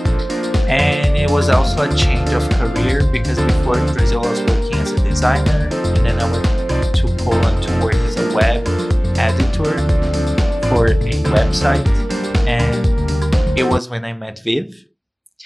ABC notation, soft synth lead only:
X:1
M:4/4
L:1/8
Q:"Swing 16ths" 1/4=122
K:Bb
V:1 name="Soft synth lead"
c4 d2 f2 | f4 c3 z | B4 c2 d c- | c6- c z |
B4 c2 d2 | d4 A3 z | B4 B2 c2 |]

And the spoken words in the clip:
And it was also a change of career because before in Brazil, I was working as a designer. And then I went to Poland to work as a web editor for a website. And it was when I met Viv.